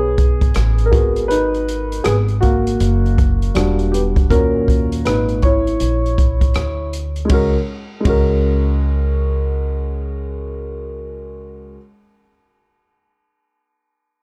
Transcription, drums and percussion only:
0.18 kick medium
0.18 closed hi-hat medium
0.41 kick medium
0.41 closed hi-hat soft
0.54 cross-stick medium
0.54 closed hi-hat medium
0.78 closed hi-hat soft
0.93 kick loud
0.93 closed hi-hat medium
1.16 closed hi-hat soft
1.31 closed hi-hat medium
1.54 closed hi-hat soft
1.68 closed hi-hat medium
1.92 closed hi-hat soft
2.04 cross-stick loud
2.04 closed hi-hat medium
2.28 closed hi-hat soft
2.42 kick medium
2.42 closed hi-hat medium
2.67 closed hi-hat medium
2.80 closed hi-hat medium
3.06 closed hi-hat soft
3.18 kick medium
3.18 closed hi-hat medium
3.42 closed hi-hat soft
3.55 cross-stick medium
3.55 closed hi-hat medium
3.79 closed hi-hat soft
3.94 closed hi-hat medium
4.16 kick medium
4.16 closed hi-hat soft
4.30 kick loud
4.30 closed hi-hat medium
4.68 kick medium
4.68 closed hi-hat medium
4.92 closed hi-hat soft
5.05 cross-stick medium
5.05 closed hi-hat medium
5.29 closed hi-hat soft
5.42 kick medium
5.42 closed hi-hat soft
5.67 closed hi-hat soft
5.80 closed hi-hat medium
6.06 closed hi-hat soft
6.18 kick medium
6.18 closed hi-hat medium
6.41 kick medium
6.41 closed hi-hat soft
6.54 cross-stick medium
6.54 closed hi-hat medium
6.93 closed hi-hat medium
7.16 closed hi-hat soft
7.29 kick medium
7.29 ride medium
8.05 kick medium
8.05 ride medium

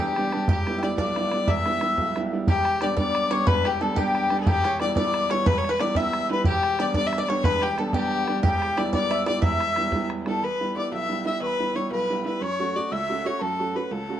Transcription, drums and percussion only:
0.16 bodhran medium
0.32 bodhran medium
0.48 bodhran loud
0.67 bodhran medium
0.83 bodhran medium
0.98 bodhran medium
1.16 bodhran medium
1.32 bodhran medium
1.48 bodhran medium
1.66 bodhran medium
1.81 bodhran medium
1.98 bodhran medium
2.16 bodhran medium
2.47 bodhran loud
2.65 bodhran medium
2.81 bodhran medium
2.97 bodhran medium
3.15 bodhran medium
3.31 bodhran medium
3.47 bodhran loud
3.65 bodhran medium
3.97 bodhran medium
4.15 bodhran medium
4.30 bodhran medium
4.46 bodhran loud
4.64 bodhran medium
4.80 bodhran medium
4.96 bodhran medium
5.14 bodhran medium
5.30 bodhran medium
5.46 bodhran loud
5.64 bodhran medium
5.80 bodhran medium
5.95 bodhran medium
6.13 bodhran medium
6.44 bodhran loud
6.63 bodhran medium
6.79 bodhran medium
6.94 bodhran medium
7.13 bodhran medium
7.29 bodhran soft
7.44 bodhran medium
7.62 bodhran medium
7.78 bodhran medium
7.93 bodhran medium
8.28 bodhran medium
8.44 bodhran medium
8.62 bodhran medium
8.78 bodhran medium
8.93 bodhran medium
9.11 bodhran medium
9.27 bodhran medium
9.42 bodhran medium
9.60 bodhran medium
9.76 bodhran medium
9.92 bodhran medium
10.10 bodhran medium
10.26 bodhran medium

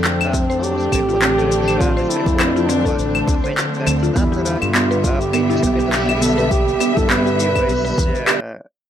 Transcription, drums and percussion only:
0.04 clap loud
0.04 shaker soft
0.21 claves medium
0.21 shaker soft
0.33 kick loud
0.33 shaker medium
0.51 shaker soft
0.63 shaker soft
0.80 shaker soft
0.92 kick medium
0.92 claves medium
0.92 shaker medium
1.09 shaker soft
1.22 clap loud
1.22 shaker soft
1.39 shaker soft
1.52 shaker medium
1.68 claves medium
1.68 shaker soft
1.81 kick loud
1.81 shaker soft
1.98 shaker soft
2.11 shaker medium
2.26 kick loud
2.26 shaker soft
2.40 clap loud
2.40 claves medium
2.40 shaker soft
2.57 shaker soft
2.69 shaker medium
2.85 kick medium
2.85 shaker soft
2.99 shaker soft
3.15 claves medium
3.15 shaker soft
3.28 kick loud
3.28 shaker medium
3.45 shaker soft
3.57 clap loud
3.57 shaker soft
3.74 shaker soft
3.87 claves medium
3.87 shaker medium
4.03 shaker soft
4.16 kick loud
4.16 shaker soft
4.33 shaker soft
4.46 shaker medium
4.62 claves medium
4.62 shaker soft
4.75 clap medium
4.75 shaker soft
4.92 shaker soft
5.04 kick loud
5.04 shaker medium
5.21 shaker soft
5.33 claves medium
5.33 shaker soft
5.50 shaker soft
5.63 kick medium
5.63 shaker medium
5.80 shaker soft
5.92 clap medium
5.92 shaker soft
6.09 claves medium
6.09 shaker soft
6.22 shaker medium
6.39 shaker soft
6.51 kick loud
6.51 shaker soft
6.68 shaker soft
6.80 claves medium
6.80 shaker medium
6.97 kick loud
6.97 shaker soft
7.10 clap medium
7.10 shaker soft
7.27 shaker soft
7.40 shaker medium
7.56 kick medium
7.56 claves medium
7.56 shaker soft
7.69 shaker soft
7.86 shaker soft
7.98 kick loud
7.98 shaker medium
8.15 shaker soft
8.28 clap medium
8.28 claves medium
8.28 shaker soft

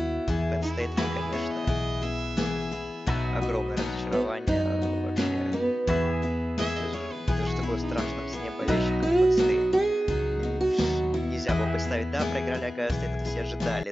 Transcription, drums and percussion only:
0.28 kick loud
0.28 ride medium
0.63 ride medium
0.97 snare loud
0.97 ride medium
1.33 ride medium
1.67 kick loud
1.67 ride medium
2.02 ride medium
2.37 snare loud
2.37 ride medium
2.72 ride medium
3.07 kick loud
3.07 ride medium
3.43 ride medium
3.77 snare loud
3.77 ride medium
4.12 ride medium
4.48 kick loud
4.48 ride medium
4.83 ride medium
5.18 snare loud
5.18 ride medium
5.53 ride medium
5.87 kick loud
5.87 ride medium
6.23 ride medium
6.58 snare loud
6.58 ride medium
6.93 ride medium
7.28 kick loud
7.28 ride medium
7.63 ride medium
7.98 snare loud
7.98 ride medium
8.33 ride medium
8.68 kick loud
8.68 ride medium
9.03 ride medium
9.37 snare loud
9.37 ride loud
9.73 ride medium
10.08 kick loud
10.08 ride medium
10.43 ride medium
10.78 snare loud
10.78 ride medium
11.14 ride medium
11.49 kick loud
11.49 ride medium
11.84 ride medium
12.19 snare loud
12.19 ride medium
12.54 ride medium
12.90 kick loud
12.90 ride medium
13.25 ride medium
13.60 snare loud
13.60 ride medium

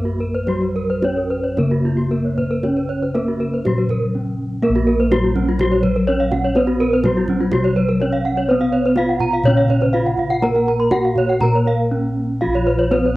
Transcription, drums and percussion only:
0.19 kendang slap soft
0.47 kendang high soft
0.61 kendang slap soft
1.03 kendang high soft
1.44 kendang slap soft
1.57 kendang high soft
1.57 kendang low soft
1.71 kendang slap soft
2.38 kendang slap soft
2.38 kendang low soft
2.63 kendang high soft
2.77 kendang slap soft
3.03 kendang slap soft
3.15 kendang high soft
3.41 kendang slap soft
3.65 kendang high soft
3.65 kendang low soft
3.77 kendang slap soft
3.89 kendang slap soft
3.89 kendang low soft
4.76 kendang slap soft
5.12 kendang slap soft
5.12 kendang high medium
5.36 kendang low medium
5.59 kendang low medium
5.72 kendang slap soft
5.83 kendang slap soft
5.83 kendang low medium
5.96 kendang slap soft
6.08 kendang slap soft
6.31 kendang high medium
6.31 kendang low medium
6.43 kendang slap soft
6.55 kendang high soft
6.67 kendang slap soft
7.04 kendang slap soft
7.04 kendang high medium
7.04 kendang low medium
7.28 kendang low medium
7.51 kendang high soft
7.51 kendang low medium
7.64 kendang slap soft
7.77 kendang slap soft
7.89 kendang slap soft
8.00 kendang slap soft
8.37 kendang slap soft
8.60 kendang slap soft
8.96 kendang slap soft
8.96 kendang high medium
9.20 kendang low medium
9.44 kendang low medium
9.56 kendang slap soft
9.68 kendang slap soft
9.68 kendang low medium
9.81 kendang slap soft
9.94 kendang slap soft
10.17 kendang low soft
10.30 kendang slap soft
10.42 kendang high medium
10.55 kendang slap soft
10.67 kendang slap soft
10.91 kendang slap soft
10.91 kendang high medium
10.91 kendang low medium
11.15 kendang slap soft
11.15 kendang low medium
11.40 kendang high soft
11.40 kendang low medium
11.53 kendang slap soft
11.65 kendang slap soft
12.54 kendang slap soft
12.91 kendang high medium
13.04 kendang slap soft

